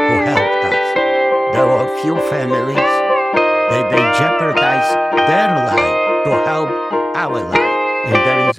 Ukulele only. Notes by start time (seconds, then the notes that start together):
Already playing: D4 G4 A4 B4
0.11 D4 G4 A4
0.35 D4 G4 A4 B4
0.70 D4 G4 A4
0.95 D4 E4 G4 C5
1.31 D4 E4 C5
1.55 D4 E4 G4 C5
2.15 D4 E4 G4 C5
2.50 D4 E4 C5
2.74 D4 E4 G4 C5
3.09 D4 E4 C5
3.33 D#4 F4 G4 A#4
3.68 D#4 F4 A#4
3.92 D#4 F4 G4 A#4
4.29 D#4 F4 A#4
4.52 D#4 F4 G4 A#4
4.88 D#4 F4 A#4
5.12 D#4 F4 G4 A#4
5.71 D#4 F4 G#4 A#4
6.07 D#4 F4 A#4
6.31 D#4 F4 G#4 A#4
6.67 D#4 F4 A#4
6.91 D#4 F4 G#4 A#4
7.27 D#4 F4 A#4
7.52 D#4 F4 G#4 A#4
8.11 D4 F4 G4 C5
8.47 D4 F4 C5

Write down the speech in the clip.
who helped us. There were few families that they jeopardized their life to help our life. And there is